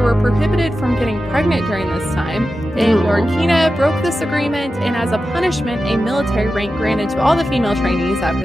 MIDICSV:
0, 0, Header, 1, 2, 480
1, 0, Start_track
1, 0, Key_signature, -3, "minor"
1, 0, Tempo, 981997
1, 361, Time_signature, 4, 2, 24, 8
1, 4119, End_track
2, 0, Start_track
2, 0, Title_t, "Pipe organ"
2, 0, Program_c, 0, 19
2, 0, Note_on_c, 0, 32, 83
2, 0, Note_on_c, 0, 44, 80
2, 0, Note_on_c, 0, 56, 70
2, 120, Note_on_c, 0, 67, 66
2, 270, Note_off_c, 0, 67, 0
2, 295, Note_off_c, 0, 32, 0
2, 295, Note_off_c, 0, 44, 0
2, 295, Note_off_c, 0, 56, 0
2, 363, Note_on_c, 0, 36, 67
2, 363, Note_on_c, 0, 63, 71
2, 363, Note_on_c, 0, 72, 85
2, 364, Note_on_c, 0, 48, 70
2, 513, Note_off_c, 0, 36, 0
2, 513, Note_off_c, 0, 72, 0
2, 514, Note_off_c, 0, 48, 0
2, 607, Note_on_c, 0, 53, 67
2, 607, Note_on_c, 0, 74, 78
2, 609, Note_on_c, 0, 41, 65
2, 710, Note_off_c, 0, 74, 0
2, 729, Note_on_c, 0, 75, 85
2, 755, Note_off_c, 0, 53, 0
2, 757, Note_off_c, 0, 41, 0
2, 830, Note_off_c, 0, 75, 0
2, 845, Note_on_c, 0, 51, 70
2, 847, Note_on_c, 0, 39, 72
2, 847, Note_on_c, 0, 70, 86
2, 948, Note_off_c, 0, 51, 0
2, 949, Note_off_c, 0, 39, 0
2, 965, Note_on_c, 0, 38, 72
2, 965, Note_on_c, 0, 50, 72
2, 995, Note_off_c, 0, 70, 0
2, 1068, Note_off_c, 0, 38, 0
2, 1068, Note_off_c, 0, 50, 0
2, 1087, Note_on_c, 0, 48, 72
2, 1087, Note_on_c, 0, 72, 83
2, 1089, Note_on_c, 0, 36, 71
2, 1189, Note_off_c, 0, 48, 0
2, 1190, Note_off_c, 0, 36, 0
2, 1190, Note_off_c, 0, 63, 0
2, 1204, Note_on_c, 0, 51, 71
2, 1205, Note_on_c, 0, 39, 68
2, 1235, Note_off_c, 0, 72, 0
2, 1307, Note_off_c, 0, 39, 0
2, 1307, Note_off_c, 0, 51, 0
2, 1321, Note_on_c, 0, 41, 74
2, 1323, Note_on_c, 0, 53, 73
2, 1323, Note_on_c, 0, 62, 69
2, 1324, Note_on_c, 0, 74, 81
2, 1472, Note_off_c, 0, 62, 0
2, 1473, Note_off_c, 0, 74, 0
2, 1565, Note_on_c, 0, 77, 86
2, 1567, Note_on_c, 0, 60, 69
2, 1667, Note_off_c, 0, 77, 0
2, 1685, Note_on_c, 0, 75, 82
2, 1734, Note_off_c, 0, 41, 0
2, 1735, Note_off_c, 0, 53, 0
2, 1787, Note_off_c, 0, 75, 0
2, 1803, Note_on_c, 0, 43, 74
2, 1804, Note_on_c, 0, 55, 71
2, 1805, Note_on_c, 0, 74, 83
2, 1952, Note_off_c, 0, 43, 0
2, 1952, Note_off_c, 0, 55, 0
2, 1953, Note_off_c, 0, 74, 0
2, 2037, Note_on_c, 0, 56, 72
2, 2038, Note_on_c, 0, 44, 74
2, 2039, Note_on_c, 0, 72, 91
2, 2143, Note_off_c, 0, 72, 0
2, 2158, Note_on_c, 0, 70, 84
2, 2183, Note_off_c, 0, 60, 0
2, 2187, Note_off_c, 0, 44, 0
2, 2187, Note_off_c, 0, 56, 0
2, 2262, Note_off_c, 0, 70, 0
2, 2284, Note_on_c, 0, 55, 78
2, 2284, Note_on_c, 0, 59, 74
2, 2285, Note_on_c, 0, 43, 73
2, 2286, Note_on_c, 0, 71, 84
2, 2386, Note_off_c, 0, 43, 0
2, 2386, Note_off_c, 0, 55, 0
2, 2405, Note_on_c, 0, 53, 77
2, 2406, Note_on_c, 0, 41, 73
2, 2433, Note_off_c, 0, 71, 0
2, 2506, Note_off_c, 0, 53, 0
2, 2507, Note_off_c, 0, 41, 0
2, 2530, Note_on_c, 0, 51, 75
2, 2531, Note_on_c, 0, 72, 87
2, 2532, Note_on_c, 0, 39, 68
2, 2629, Note_off_c, 0, 51, 0
2, 2630, Note_off_c, 0, 39, 0
2, 2644, Note_on_c, 0, 50, 78
2, 2646, Note_on_c, 0, 38, 73
2, 2676, Note_off_c, 0, 72, 0
2, 2694, Note_off_c, 0, 59, 0
2, 2746, Note_off_c, 0, 50, 0
2, 2747, Note_off_c, 0, 38, 0
2, 2760, Note_on_c, 0, 36, 77
2, 2761, Note_on_c, 0, 48, 72
2, 2763, Note_on_c, 0, 55, 78
2, 2763, Note_on_c, 0, 74, 91
2, 2909, Note_off_c, 0, 36, 0
2, 2910, Note_off_c, 0, 48, 0
2, 2911, Note_off_c, 0, 74, 0
2, 3001, Note_on_c, 0, 47, 71
2, 3001, Note_on_c, 0, 75, 84
2, 3002, Note_on_c, 0, 35, 69
2, 3105, Note_off_c, 0, 75, 0
2, 3123, Note_on_c, 0, 74, 86
2, 3151, Note_off_c, 0, 47, 0
2, 3152, Note_off_c, 0, 35, 0
2, 3177, Note_off_c, 0, 55, 0
2, 3226, Note_off_c, 0, 74, 0
2, 3242, Note_on_c, 0, 51, 78
2, 3242, Note_on_c, 0, 60, 78
2, 3244, Note_on_c, 0, 39, 79
2, 3244, Note_on_c, 0, 72, 85
2, 3391, Note_off_c, 0, 51, 0
2, 3392, Note_off_c, 0, 39, 0
2, 3393, Note_off_c, 0, 72, 0
2, 3485, Note_on_c, 0, 38, 79
2, 3485, Note_on_c, 0, 50, 75
2, 3485, Note_on_c, 0, 74, 85
2, 3587, Note_off_c, 0, 38, 0
2, 3587, Note_off_c, 0, 50, 0
2, 3604, Note_on_c, 0, 48, 78
2, 3605, Note_on_c, 0, 36, 74
2, 3632, Note_off_c, 0, 74, 0
2, 3706, Note_off_c, 0, 48, 0
2, 3707, Note_off_c, 0, 36, 0
2, 3720, Note_on_c, 0, 34, 76
2, 3720, Note_on_c, 0, 75, 91
2, 3721, Note_on_c, 0, 46, 68
2, 3869, Note_off_c, 0, 34, 0
2, 3869, Note_off_c, 0, 46, 0
2, 3959, Note_on_c, 0, 48, 75
2, 3960, Note_on_c, 0, 36, 74
2, 4066, Note_off_c, 0, 60, 0
2, 4107, Note_off_c, 0, 48, 0
2, 4108, Note_off_c, 0, 36, 0
2, 4119, Note_off_c, 0, 75, 0
2, 4119, End_track
0, 0, End_of_file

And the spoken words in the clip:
were prohibited from getting pregnant during this time. And oh. Yorkina broke this agreement, and as a punishment, a military rank granted to all the female trainees after